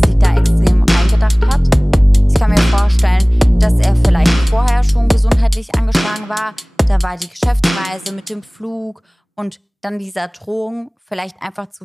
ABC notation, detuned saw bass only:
X:1
M:4/4
L:1/16
Q:"Swing 16ths" 1/4=142
K:Gm
V:1 name="Detuned saw bass" clef=bass
A,,,6- A,,, A,,,4 A,,,3 F,,,2 | G,,,6 z B,,,8- B,,,- | B,,,6- B,,, B,,,3 G,,,4 G,,,2 | z16 |
z16 | z16 | z16 |]